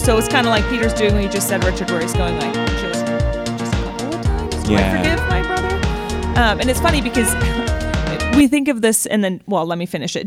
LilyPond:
<<
  \new Staff \with { instrumentName = "Alto saxophone" } { \time 4/4 \key ees \minor \tempo 4 = 114 aes'8. bes'8. d''4 r4 bes'8 | aes'8. bes'8. d''4 r4. | r4. ges'16 ces''16 bes'4 aes'8. r16 | r4. ges'16 ces''16 bes'8 ees'4 ees''8 | }
  \new Staff \with { instrumentName = "Analog polysynth" } { \time 4/4 \key ees \minor <bes d' f' bes'>8. <bes d' f' bes'>8. <bes d' f' bes'>8. <bes d' f' bes'>16 r8 <bes d' f' bes'>4 | <bes d' f' bes'>8. <bes d' f' bes'>8. <bes d' f' bes'>8. <bes d' f' bes'>16 r8 <bes d' f' bes'>4 | <bes ees' ges' bes'>8. <bes ees' ges' bes'>8. <bes ees' ges' bes'>8. <bes ees' ges' bes'>16 r8 <bes ees' ges' bes'>4 | <bes ees' ges' bes'>8. <bes ees' ges' bes'>8. <bes ees' ges' bes'>8. <bes ees' ges' bes'>16 r8 <bes ees' ges' bes'>4 | }
  \new Staff \with { instrumentName = "String section" } { \time 4/4 \key ees \minor << { f''1~ | f''1 | ges'1 | f''1 | } \\ { <d f bes bes'>1~ | <d f bes bes'>1 | <ees ges bes bes'>1~ | <ees ges bes bes'>1 | } >> }
  \new Staff \with { instrumentName = "Analog synth bass" } { \clef bass \time 4/4 \key ees \minor bes,,8 bes,16 bes,16 bes,,16 r16 bes,16 bes,16 bes,,16 r16 bes,16 bes,16 bes,,16 r16 bes,16 bes,16 | bes,,8 bes,16 bes,16 bes,,16 r16 bes,16 bes,16 bes,,16 r16 bes,16 bes,16 bes,,16 r16 bes,16 bes,16 | ees,8 ees,,16 ees,,16 ees,16 r16 ees,,16 ees,,16 ees,16 r16 ees,,16 ees,,16 ees,16 r16 ees,,16 ees,,16 | ees,8 ees,,16 ees,,16 ees,16 r16 ees,,16 ees,,16 ees,16 r16 ees,,16 ees,,16 ees,8 ees,,16 ees,,16 | }
  \new DrumStaff \with { instrumentName = "Drums" } \drummode { \time 4/4 <hh bd>16 hh16 hh16 hh16 <hh bd sn>16 hh16 <hh bd>16 hh16 <hh bd>16 hh16 hh16 hh16 <hh bd sn>16 hh16 hh16 hh16 | <hh bd>16 hh16 hh16 hh16 <hh bd sn>16 hh16 hh16 hh16 <hh bd>16 hh16 hh16 hh16 <hh bd sn>16 hh16 hh16 hh16 | <hh bd>16 hh16 hh16 hh16 <hh bd sn>16 hh16 <hh bd>16 hh16 <hh bd>16 hh16 hh16 hh16 <hh bd sn>16 hh16 hh16 hh16 | <hh bd>16 hh16 hh16 hh16 <hh bd sn>16 hh16 hh16 hh16 <hh bd>16 hh16 <hh bd>16 hh16 <hh bd sn>16 <hh sn>16 hh16 <hh sn>16 | }
>>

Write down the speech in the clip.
So it's kind of like Peter's doing what you just said, Richard, where he's going like just just a couple of times. Do I forgive my brother? Um, and it's funny because we think of this and then well let me finish it.